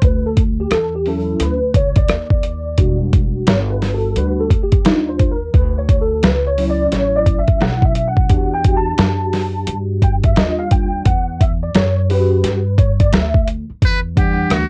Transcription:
0.02 0.68 D2 loud
0.02 0.26 B4 medium
0.02 kick loud
0.02 closed hi-hat medium
0.26 0.41 A4 medium
0.37 kick loud
0.37 closed hi-hat medium
0.60 0.71 G4 medium
0.71 1.37 E2 medium
0.71 0.92 A4 medium
0.71 cross-stick loud
0.71 closed hi-hat medium
0.95 1.07 G4 medium
1.06 1.55 F#3 soft
1.06 1.56 C#4 soft
1.06 1.56 E4 medium
1.06 1.42 A4 medium
1.06 open hi-hat soft
1.40 1.73 D2 medium
1.40 1.77 B4 medium
1.40 cross-stick soft
1.40 closed hi-hat medium
1.74 2.07 C#2 medium
1.74 1.98 C#5 medium
1.74 kick medium
1.74 closed hi-hat medium
1.96 2.96 D5 medium
1.96 kick loud
1.96 closed hi-hat medium
2.09 2.75 D#2 loud
2.09 cross-stick loud
2.09 closed hi-hat medium
2.30 kick medium
2.43 closed hi-hat medium
2.78 3.44 E1 loud
2.78 4.15 G3 soft
2.78 4.16 D4 soft
2.78 4.16 F#4 medium
2.78 kick medium
2.78 closed hi-hat medium
3.13 kick loud
3.13 closed hi-hat medium
3.47 4.13 G1 medium
3.47 3.58 C#5 medium
3.47 snare loud
3.47 closed hi-hat medium
3.70 3.92 B4 medium
3.82 snare soft
3.82 open hi-hat soft
3.94 4.17 A4 medium
4.16 4.82 D2 medium
4.16 4.47 G3 soft
4.16 4.48 D4 soft
4.16 4.48 F#4 medium
4.16 4.40 B4 medium
4.16 closed hi-hat medium
4.40 4.61 A4 medium
4.50 kick medium
4.50 closed hi-hat medium
4.63 4.86 G4 medium
4.72 kick loud
4.72 closed hi-hat medium
4.85 5.51 D#2 medium
4.85 5.34 G3 medium
4.85 5.35 D4 medium
4.85 5.09 D#4 medium
4.85 5.35 F4 medium
4.85 snare loud
4.85 closed hi-hat medium
5.09 5.32 C5 medium
5.19 kick medium
5.19 closed hi-hat medium
5.32 5.53 A#4 medium
5.54 6.20 D2 loud
5.54 5.78 B4 medium
5.54 kick loud
5.54 closed hi-hat medium
5.78 6.01 C#5 medium
5.89 kick loud
5.89 closed hi-hat medium
6.01 6.24 A4 medium
6.23 6.89 C#2 loud
6.23 6.47 B4 medium
6.23 snare loud
6.23 closed hi-hat medium
6.47 6.70 C#5 medium
6.58 8.26 F#3 medium
6.58 8.26 C#4 medium
6.58 8.27 E4 medium
6.58 open hi-hat medium
6.70 6.93 D5 loud
6.92 7.57 A1 medium
6.92 7.16 C#5 medium
6.92 snare soft
6.92 closed hi-hat loud
7.16 7.39 D5 loud
7.26 kick medium
7.26 closed hi-hat medium
7.39 7.62 E5 medium
7.48 kick loud
7.48 closed hi-hat medium
7.61 8.26 B1 medium
7.61 7.83 F#5 loud
7.61 snare loud
7.61 closed hi-hat medium
7.82 8.06 E5 medium
7.82 kick medium
7.95 closed hi-hat medium
8.08 8.55 F#5 medium
8.17 kick medium
8.29 8.95 E2 loud
8.29 10.33 D4 medium
8.29 10.33 F#4 medium
8.29 10.33 G4 medium
8.29 kick loud
8.29 closed hi-hat medium
8.54 8.75 G5 medium
8.64 kick loud
8.64 closed hi-hat medium
8.77 9.76 A5 loud
8.98 9.64 F#2 loud
8.98 snare loud
8.98 closed hi-hat medium
9.33 snare soft
9.33 open hi-hat soft
9.67 10.33 G2 medium
9.67 closed hi-hat loud
10.02 10.13 G5 loud
10.02 kick medium
10.02 closed hi-hat medium
10.24 10.38 E5 medium
10.24 kick loud
10.24 closed hi-hat medium
10.36 11.02 D#2 medium
10.36 11.02 G3 medium
10.36 11.02 D4 medium
10.36 11.03 F4 medium
10.36 10.60 D#5 loud
10.36 snare loud
10.36 closed hi-hat medium
10.59 10.72 F5 medium
10.71 11.07 G5 loud
10.71 kick medium
10.71 closed hi-hat medium
11.05 11.71 E2 loud
11.05 11.41 F#5 medium
11.05 kick loud
11.05 closed hi-hat medium
11.41 11.51 E5 medium
11.41 kick medium
11.41 closed hi-hat medium
11.63 11.74 D5 medium
11.75 12.40 F#2 loud
11.75 12.07 C#5 medium
11.75 snare loud
11.75 closed hi-hat medium
12.10 12.59 C#4 medium
12.10 12.59 F#4 medium
12.10 12.59 G4 medium
12.10 12.81 B4 medium
12.10 open hi-hat soft
12.43 13.09 G2 medium
12.43 snare soft
12.43 closed hi-hat loud
12.78 12.99 C#5 medium
12.78 kick loud
12.78 closed hi-hat medium
13.00 13.13 D5 medium
13.00 kick loud
13.00 closed hi-hat medium
13.13 13.66 D2 medium
13.13 13.45 E5 medium
13.13 snare loud
13.13 closed hi-hat medium
13.34 kick medium
13.47 closed hi-hat medium
13.69 muted upright bass stroke medium
13.82 14.47 E2 medium
13.82 13.99 B4 loud
13.82 kick medium
13.82 closed hi-hat medium
14.15 14.70 E3 medium
14.15 14.70 G3 medium
14.15 14.70 D4 medium
14.15 14.55 G4 medium
14.15 14.70 F#5 medium
14.15 kick loud
14.15 closed hi-hat medium
14.50 14.70 D2 medium
14.50 14.70 F#4 medium
14.50 cross-stick loud
14.50 closed hi-hat medium

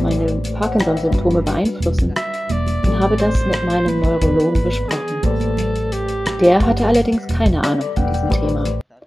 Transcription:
0.00 1.12 A1 medium
0.00 1.10 A3 medium
0.00 1.10 G4 medium
0.00 0.97 B4 medium
0.00 0.10 C5 medium
0.00 0.11 D5 medium
0.08 closed hi-hat medium
0.08 low conga medium
0.28 closed hi-hat soft
0.44 closed hi-hat medium
0.44 muted conga soft
0.62 0.79 C5 soft
0.62 0.78 F#5 medium
0.62 closed hi-hat soft
0.78 0.95 D5 soft
0.78 0.95 G5 medium
0.78 cross-stick medium
0.78 closed hi-hat medium
0.78 muted conga soft
0.96 1.13 B4 soft
0.96 1.29 E5 medium
0.96 closed hi-hat medium
1.11 1.54 G1 medium
1.11 2.80 G3 medium
1.11 2.80 D4 medium
1.11 2.81 F#4 medium
1.11 kick medium
1.11 closed hi-hat medium
1.11 muted conga soft
1.11 high conga medium
1.11 low conga medium
1.15 2.82 B4 medium
1.31 closed hi-hat soft
1.46 closed hi-hat medium
1.46 muted conga soft
1.64 muted fingered electric bass stroke soft
1.64 closed hi-hat soft
1.80 2.08 E1 medium
1.80 closed hi-hat medium
1.80 high conga soft
1.99 kick medium
1.99 closed hi-hat medium
2.16 2.54 E5 medium
2.16 cross-stick loud
2.16 closed hi-hat medium
2.16 muted conga soft
2.34 closed hi-hat soft
2.49 2.77 E1 medium
2.49 3.21 D5 medium
2.49 closed hi-hat soft
2.49 muted conga soft
2.49 high conga medium
2.49 low conga medium
2.67 closed hi-hat soft
2.67 high conga medium
2.83 4.17 A1 medium
2.83 4.18 A3 medium
2.83 4.19 C4 medium
2.83 4.18 G4 medium
2.83 4.19 A4 medium
2.83 4.20 D5 medium
2.83 kick medium
2.83 closed hi-hat medium
2.83 low conga medium
3.01 closed hi-hat soft
3.18 3.90 C5 medium
3.18 closed hi-hat medium
3.35 kick medium
3.35 closed hi-hat soft
3.52 cross-stick loud
3.52 closed hi-hat medium
3.52 muted conga soft
3.70 closed hi-hat medium
3.86 4.55 B4 medium
3.86 closed hi-hat medium
3.86 muted conga soft
3.86 high conga medium
3.86 low conga soft
4.04 kick medium
4.04 closed hi-hat soft
4.20 4.35 E1 loud
4.20 5.24 E3 medium
4.20 5.24 B3 soft
4.20 5.24 G#4 soft
4.20 5.24 D5 medium
4.20 kick medium
4.20 closed hi-hat loud
4.20 muted conga soft
4.40 closed hi-hat soft
4.55 4.83 G#1 medium
4.55 4.90 B4 medium
4.55 kick medium
4.55 closed hi-hat medium
4.55 muted conga soft
4.55 high conga soft
4.73 closed hi-hat medium
4.89 5.26 G#4 medium
4.89 cross-stick medium
4.89 closed hi-hat medium
4.89 muted conga soft
5.08 closed hi-hat soft
5.22 6.60 A1 medium
5.22 6.57 A3 medium
5.22 6.58 G4 medium
5.22 5.94 A4 medium
5.22 6.58 B4 medium
5.22 6.58 C5 soft
5.22 kick medium
5.22 closed hi-hat medium
5.22 high conga medium
5.22 low conga medium
5.26 6.59 D5 medium
5.40 closed hi-hat soft
5.40 high conga medium
5.57 closed hi-hat medium
5.57 muted conga soft
5.57 low conga medium
5.76 closed hi-hat soft
5.92 6.61 G4 medium
5.92 closed hi-hat medium
6.08 closed hi-hat soft
6.26 cross-stick medium
6.26 closed hi-hat medium
6.26 muted conga soft
6.44 closed hi-hat medium
6.59 7.02 G1 medium
6.59 8.28 G3 medium
6.59 8.28 G4 medium
6.59 7.62 B4 medium
6.59 7.62 F#5 medium
6.59 kick medium
6.59 closed hi-hat medium
6.59 muted conga soft
6.59 high conga medium
6.59 low conga medium
6.78 cross-stick soft
6.78 closed hi-hat soft
6.94 closed hi-hat medium
7.12 muted fingered electric bass stroke soft
7.12 closed hi-hat soft
7.29 7.57 E1 medium
7.29 closed hi-hat medium
7.29 muted conga soft
7.29 high conga soft
7.46 kick medium
7.46 closed hi-hat medium
7.63 7.79 D5 medium
7.63 cross-stick medium
7.63 closed hi-hat medium
7.63 muted conga soft
7.81 7.97 A4 soft
7.81 7.97 D5 medium
7.81 closed hi-hat soft
7.96 8.25 E1 medium
7.96 8.14 B4 soft
7.96 8.13 F#5 medium
7.96 8.13 G5 medium
7.96 kick medium
7.96 closed hi-hat medium
7.96 muted conga soft
7.96 high conga medium
7.96 low conga medium
8.14 8.32 D5 soft
8.14 8.47 G5 medium
8.14 closed hi-hat soft
8.14 high conga medium
8.29 8.81 A1 medium
8.29 8.81 A3 medium
8.29 8.81 G4 medium
8.29 8.81 B4 medium
8.29 8.81 C5 medium
8.29 8.81 D5 medium
8.29 kick loud
8.29 closed hi-hat medium
8.29 muted conga soft
8.29 low conga medium
8.49 closed hi-hat soft
8.65 closed hi-hat medium
8.65 muted conga soft

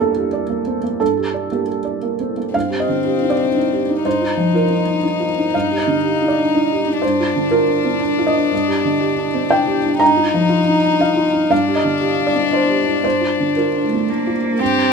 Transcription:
0.00 0.96 G2 soft
0.00 0.26 A#3 soft
0.00 0.16 G4 soft
0.00 0.97 A4 medium
0.00 1.03 A#4 medium
0.00 0.33 D5 soft
0.16 0.43 G4 soft
0.33 0.60 D5 soft
0.49 0.77 A#3 soft
0.67 0.84 C4 soft
0.83 1.01 A#3 soft
1.00 2.51 G2 soft
1.00 1.48 A4 medium
1.17 1.45 G4 soft
1.34 1.62 D5 soft
1.52 1.80 A#3 soft
1.52 1.66 G4 soft
1.68 1.96 G4 soft
1.85 2.13 D5 soft
2.02 2.30 A#3 soft
2.20 2.38 C4 soft
2.37 2.54 A#3 soft
2.54 4.01 G2 soft
2.54 4.02 C4 soft
2.54 2.78 F5 medium
2.70 2.98 G4 soft
2.80 3.27 D#5 soft
2.88 3.15 D3 soft
3.05 3.32 G4 soft
3.22 3.49 D#4 soft
3.30 4.01 D5 medium
3.39 3.55 D4 soft
3.55 3.82 D#4 soft
3.73 3.99 G4 soft
3.89 4.05 D#4 soft
4.04 5.50 G2 soft
4.04 6.98 D#4 soft
4.04 4.52 C5 medium
4.21 4.48 F4 soft
4.37 4.64 F3 soft
4.54 4.81 F4 soft
4.54 5.25 A#4 soft
4.70 4.97 D#4 soft
4.87 5.04 D4 soft
5.03 5.30 D#4 soft
5.20 5.47 F4 soft
5.38 5.54 D#4 soft
5.54 6.98 G2 soft
5.54 5.77 F5 medium
5.71 5.97 G4 soft
5.78 6.25 D#5 soft
5.87 6.14 D3 soft
6.04 6.30 G4 soft
6.22 6.48 D#4 soft
6.28 6.98 D5 medium
6.38 6.54 D4 soft
6.55 6.80 D#4 soft
6.72 6.97 G4 soft
6.88 7.03 D#4 soft
7.02 8.49 G2 soft
7.02 9.97 D4 soft
7.02 7.47 C5 medium
7.20 7.45 F4 soft
7.36 7.62 D3 soft
7.51 7.78 F4 soft
7.51 8.22 A#4 medium
7.68 7.94 D4 soft
7.85 8.01 C4 soft
8.01 8.28 D4 soft
8.19 8.45 F4 soft
8.27 9.47 D#5 medium
8.36 8.52 D4 soft
8.52 9.97 G2 soft
8.68 8.94 G4 soft
8.85 9.11 D3 soft
9.01 9.27 G4 soft
9.18 9.44 D4 soft
9.34 9.51 C4 soft
9.51 9.78 D4 soft
9.51 9.97 G5 medium
9.67 9.94 G4 soft
9.84 10.01 D4 soft
10.00 11.47 G2 soft
10.00 11.53 D#4 medium
10.00 10.96 A#5 medium
10.17 10.44 F4 soft
10.34 10.61 F3 soft
10.49 10.77 F4 soft
10.67 10.94 D#4 soft
10.84 11.01 D4 soft
11.00 11.27 D#4 soft
11.00 11.24 F5 medium
11.16 11.44 F4 soft
11.34 11.51 D#4 soft
11.50 13.00 G2 soft
11.50 14.41 D4 soft
11.50 11.74 F5 medium
11.68 11.95 G4 soft
11.75 12.23 D#5 soft
11.85 12.11 D3 soft
12.01 12.28 G4 soft
12.18 12.45 D4 soft
12.27 12.50 D5 medium
12.35 12.52 C4 soft
12.52 12.80 D4 soft
12.52 13.01 C5 medium
12.69 12.97 G4 soft
12.86 13.04 D4 soft
13.04 14.56 G2 soft
13.04 13.53 C5 medium
13.21 13.50 F4 soft
13.40 13.68 D3 soft
13.56 13.86 F4 soft
13.56 14.31 A#4 soft
13.76 14.03 D4 soft
13.84 14.11 A3 soft
13.93 14.10 C4 soft
14.09 14.61 A#3 soft
14.09 14.37 D4 soft
14.27 14.54 F4 soft
14.45 14.61 D4 soft
14.59 14.92 G2 soft
14.59 14.92 C4 medium
14.59 14.92 G4 soft
14.79 14.92 G4 soft

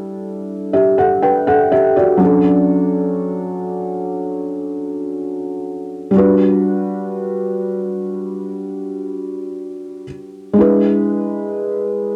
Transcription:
0.00 2.15 G3 medium
0.00 2.16 D4 medium
0.00 2.17 E4 medium
0.00 0.71 A4 medium
0.73 0.97 G4 medium
0.73 0.96 E5 medium
0.98 1.21 A4 medium
0.98 1.21 F#5 medium
1.22 1.46 B4 medium
1.22 1.45 G5 medium
1.47 1.71 A4 medium
1.47 1.70 F#5 medium
1.72 1.95 G4 medium
1.72 1.95 E5 medium
1.96 2.43 F#4 medium
1.96 2.43 D5 medium
2.17 6.08 F#3 medium
2.17 6.09 C#4 medium
2.22 6.11 D4 medium
2.22 6.12 A4 medium
6.11 10.02 G3 medium
6.11 10.03 D4 medium
6.16 10.04 F#4 medium
6.16 10.05 B4 medium
10.53 12.15 G#3 medium
10.53 12.15 D4 medium
10.58 12.15 E4 medium
10.58 12.15 B4 medium

